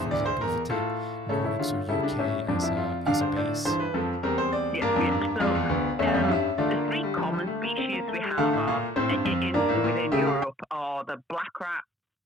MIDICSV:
0, 0, Header, 1, 2, 480
1, 0, Start_track
1, 0, Tempo, 588813
1, 1053, Time_signature, 3, 2, 24, 8
1, 8516, End_track
2, 0, Start_track
2, 0, Title_t, "Grand piano"
2, 0, Program_c, 0, 0
2, 0, Note_on_c, 0, 40, 68
2, 0, Note_on_c, 0, 64, 78
2, 90, Note_on_c, 0, 74, 82
2, 91, Note_off_c, 0, 40, 0
2, 92, Note_on_c, 0, 38, 67
2, 206, Note_off_c, 0, 74, 0
2, 209, Note_on_c, 0, 72, 83
2, 240, Note_off_c, 0, 38, 0
2, 326, Note_off_c, 0, 72, 0
2, 335, Note_on_c, 0, 40, 60
2, 336, Note_on_c, 0, 70, 81
2, 482, Note_off_c, 0, 40, 0
2, 483, Note_off_c, 0, 70, 0
2, 542, Note_off_c, 0, 64, 0
2, 567, Note_on_c, 0, 45, 68
2, 568, Note_on_c, 0, 69, 81
2, 572, Note_on_c, 0, 65, 72
2, 1037, Note_off_c, 0, 45, 0
2, 1038, Note_off_c, 0, 69, 0
2, 1040, Note_off_c, 0, 65, 0
2, 1052, Note_on_c, 0, 73, 62
2, 1053, Note_on_c, 0, 49, 64
2, 1054, Note_on_c, 0, 57, 60
2, 1055, Note_on_c, 0, 69, 74
2, 1172, Note_off_c, 0, 69, 0
2, 1178, Note_on_c, 0, 64, 63
2, 1204, Note_off_c, 0, 49, 0
2, 1294, Note_off_c, 0, 64, 0
2, 1299, Note_on_c, 0, 50, 55
2, 1300, Note_on_c, 0, 65, 61
2, 1448, Note_off_c, 0, 50, 0
2, 1449, Note_off_c, 0, 65, 0
2, 1524, Note_off_c, 0, 73, 0
2, 1525, Note_off_c, 0, 57, 0
2, 1536, Note_on_c, 0, 55, 64
2, 1538, Note_on_c, 0, 49, 60
2, 1538, Note_on_c, 0, 64, 70
2, 1539, Note_on_c, 0, 69, 62
2, 1655, Note_off_c, 0, 64, 0
2, 1658, Note_on_c, 0, 62, 65
2, 1688, Note_off_c, 0, 49, 0
2, 1689, Note_off_c, 0, 69, 0
2, 1775, Note_off_c, 0, 62, 0
2, 1782, Note_on_c, 0, 61, 64
2, 1783, Note_on_c, 0, 45, 59
2, 1784, Note_on_c, 0, 76, 58
2, 1931, Note_off_c, 0, 45, 0
2, 1931, Note_off_c, 0, 61, 0
2, 1932, Note_off_c, 0, 76, 0
2, 2004, Note_off_c, 0, 55, 0
2, 2024, Note_on_c, 0, 53, 60
2, 2024, Note_on_c, 0, 74, 56
2, 2025, Note_on_c, 0, 41, 57
2, 2026, Note_on_c, 0, 62, 67
2, 2139, Note_off_c, 0, 62, 0
2, 2139, Note_on_c, 0, 64, 71
2, 2256, Note_off_c, 0, 64, 0
2, 2257, Note_on_c, 0, 65, 72
2, 2407, Note_off_c, 0, 65, 0
2, 2487, Note_off_c, 0, 53, 0
2, 2487, Note_off_c, 0, 74, 0
2, 2488, Note_off_c, 0, 41, 0
2, 2498, Note_on_c, 0, 43, 65
2, 2498, Note_on_c, 0, 77, 79
2, 2499, Note_on_c, 0, 62, 68
2, 2501, Note_on_c, 0, 50, 66
2, 2615, Note_off_c, 0, 77, 0
2, 2617, Note_on_c, 0, 72, 61
2, 2647, Note_off_c, 0, 43, 0
2, 2733, Note_off_c, 0, 72, 0
2, 2742, Note_on_c, 0, 74, 70
2, 2743, Note_on_c, 0, 45, 60
2, 2888, Note_off_c, 0, 45, 0
2, 2888, Note_off_c, 0, 74, 0
2, 2962, Note_off_c, 0, 50, 0
2, 2978, Note_on_c, 0, 43, 66
2, 2978, Note_on_c, 0, 52, 64
2, 2978, Note_on_c, 0, 72, 79
2, 3092, Note_off_c, 0, 72, 0
2, 3095, Note_on_c, 0, 71, 78
2, 3124, Note_off_c, 0, 52, 0
2, 3125, Note_off_c, 0, 43, 0
2, 3210, Note_off_c, 0, 71, 0
2, 3213, Note_on_c, 0, 41, 69
2, 3213, Note_on_c, 0, 53, 62
2, 3215, Note_on_c, 0, 69, 68
2, 3360, Note_off_c, 0, 41, 0
2, 3360, Note_off_c, 0, 53, 0
2, 3361, Note_off_c, 0, 69, 0
2, 3422, Note_off_c, 0, 62, 0
2, 3450, Note_on_c, 0, 70, 83
2, 3451, Note_on_c, 0, 40, 67
2, 3451, Note_on_c, 0, 55, 73
2, 3452, Note_on_c, 0, 60, 68
2, 3566, Note_off_c, 0, 70, 0
2, 3570, Note_on_c, 0, 72, 86
2, 3685, Note_off_c, 0, 72, 0
2, 3689, Note_on_c, 0, 74, 84
2, 3836, Note_off_c, 0, 74, 0
2, 3912, Note_off_c, 0, 40, 0
2, 3912, Note_off_c, 0, 55, 0
2, 3913, Note_off_c, 0, 60, 0
2, 3924, Note_on_c, 0, 58, 81
2, 3926, Note_on_c, 0, 62, 87
2, 3927, Note_on_c, 0, 43, 83
2, 3928, Note_on_c, 0, 70, 85
2, 4042, Note_off_c, 0, 43, 0
2, 4044, Note_on_c, 0, 41, 78
2, 4160, Note_off_c, 0, 41, 0
2, 4170, Note_on_c, 0, 43, 83
2, 4316, Note_off_c, 0, 43, 0
2, 4387, Note_off_c, 0, 58, 0
2, 4388, Note_off_c, 0, 62, 0
2, 4389, Note_off_c, 0, 70, 0
2, 4402, Note_on_c, 0, 41, 84
2, 4402, Note_on_c, 0, 65, 76
2, 4403, Note_on_c, 0, 56, 81
2, 4406, Note_on_c, 0, 74, 74
2, 4518, Note_off_c, 0, 41, 0
2, 4523, Note_on_c, 0, 40, 90
2, 4550, Note_off_c, 0, 56, 0
2, 4638, Note_off_c, 0, 40, 0
2, 4641, Note_on_c, 0, 38, 86
2, 4642, Note_on_c, 0, 59, 83
2, 4790, Note_off_c, 0, 38, 0
2, 4790, Note_off_c, 0, 59, 0
2, 4866, Note_off_c, 0, 65, 0
2, 4869, Note_off_c, 0, 74, 0
2, 4884, Note_on_c, 0, 57, 75
2, 4884, Note_on_c, 0, 61, 80
2, 4885, Note_on_c, 0, 76, 65
2, 4886, Note_on_c, 0, 40, 82
2, 4949, Note_off_c, 0, 76, 0
2, 4949, Note_on_c, 0, 77, 66
2, 5000, Note_off_c, 0, 40, 0
2, 5007, Note_on_c, 0, 41, 84
2, 5014, Note_off_c, 0, 77, 0
2, 5020, Note_on_c, 0, 76, 64
2, 5033, Note_off_c, 0, 57, 0
2, 5082, Note_on_c, 0, 77, 63
2, 5083, Note_off_c, 0, 76, 0
2, 5121, Note_off_c, 0, 41, 0
2, 5122, Note_on_c, 0, 43, 75
2, 5122, Note_on_c, 0, 55, 79
2, 5147, Note_off_c, 0, 77, 0
2, 5147, Note_on_c, 0, 76, 77
2, 5273, Note_off_c, 0, 43, 0
2, 5273, Note_off_c, 0, 55, 0
2, 5352, Note_off_c, 0, 61, 0
2, 5360, Note_off_c, 0, 76, 0
2, 5364, Note_on_c, 0, 50, 76
2, 5364, Note_on_c, 0, 74, 68
2, 5367, Note_on_c, 0, 57, 73
2, 5368, Note_on_c, 0, 65, 72
2, 5481, Note_on_c, 0, 58, 63
2, 5484, Note_off_c, 0, 57, 0
2, 5602, Note_off_c, 0, 58, 0
2, 5607, Note_on_c, 0, 57, 61
2, 5726, Note_off_c, 0, 57, 0
2, 5732, Note_on_c, 0, 55, 67
2, 5849, Note_off_c, 0, 55, 0
2, 5849, Note_on_c, 0, 53, 66
2, 5967, Note_off_c, 0, 53, 0
2, 5976, Note_on_c, 0, 55, 62
2, 6091, Note_on_c, 0, 57, 63
2, 6092, Note_off_c, 0, 55, 0
2, 6209, Note_off_c, 0, 57, 0
2, 6217, Note_on_c, 0, 58, 64
2, 6333, Note_off_c, 0, 58, 0
2, 6338, Note_on_c, 0, 60, 64
2, 6454, Note_off_c, 0, 60, 0
2, 6459, Note_on_c, 0, 58, 61
2, 6544, Note_off_c, 0, 50, 0
2, 6544, Note_off_c, 0, 74, 0
2, 6546, Note_off_c, 0, 65, 0
2, 6575, Note_off_c, 0, 58, 0
2, 6586, Note_on_c, 0, 57, 65
2, 6699, Note_off_c, 0, 57, 0
2, 6709, Note_on_c, 0, 55, 64
2, 6821, Note_off_c, 0, 55, 0
2, 6827, Note_on_c, 0, 69, 81
2, 6829, Note_on_c, 0, 50, 94
2, 6829, Note_on_c, 0, 57, 77
2, 6829, Note_on_c, 0, 77, 74
2, 6941, Note_off_c, 0, 50, 0
2, 6953, Note_on_c, 0, 45, 74
2, 6975, Note_off_c, 0, 77, 0
2, 7063, Note_off_c, 0, 45, 0
2, 7071, Note_on_c, 0, 46, 83
2, 7072, Note_on_c, 0, 77, 70
2, 7216, Note_off_c, 0, 46, 0
2, 7217, Note_off_c, 0, 77, 0
2, 7290, Note_off_c, 0, 57, 0
2, 7304, Note_on_c, 0, 72, 69
2, 7305, Note_on_c, 0, 60, 74
2, 7306, Note_on_c, 0, 45, 87
2, 7418, Note_off_c, 0, 45, 0
2, 7418, Note_on_c, 0, 43, 78
2, 7534, Note_off_c, 0, 43, 0
2, 7542, Note_on_c, 0, 41, 78
2, 7688, Note_off_c, 0, 41, 0
2, 7751, Note_off_c, 0, 69, 0
2, 7764, Note_off_c, 0, 60, 0
2, 7764, Note_off_c, 0, 72, 0
2, 7777, Note_on_c, 0, 43, 86
2, 7778, Note_on_c, 0, 58, 71
2, 7778, Note_on_c, 0, 70, 76
2, 7778, Note_on_c, 0, 74, 72
2, 7891, Note_off_c, 0, 43, 0
2, 7898, Note_on_c, 0, 45, 87
2, 8012, Note_off_c, 0, 45, 0
2, 8021, Note_on_c, 0, 46, 88
2, 8166, Note_off_c, 0, 46, 0
2, 8237, Note_off_c, 0, 70, 0
2, 8238, Note_off_c, 0, 58, 0
2, 8238, Note_off_c, 0, 74, 0
2, 8246, Note_on_c, 0, 49, 99
2, 8247, Note_on_c, 0, 67, 82
2, 8247, Note_on_c, 0, 76, 78
2, 8248, Note_on_c, 0, 57, 75
2, 8364, Note_off_c, 0, 76, 0
2, 8373, Note_on_c, 0, 77, 73
2, 8394, Note_off_c, 0, 49, 0
2, 8396, Note_off_c, 0, 57, 0
2, 8486, Note_off_c, 0, 77, 0
2, 8516, Note_off_c, 0, 67, 0
2, 8516, End_track
0, 0, End_of_file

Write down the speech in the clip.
For example, if you take Nordics or UK as a, as a base. Yeah, yeah. So um, the three common species we have are in within Europe are the black rat,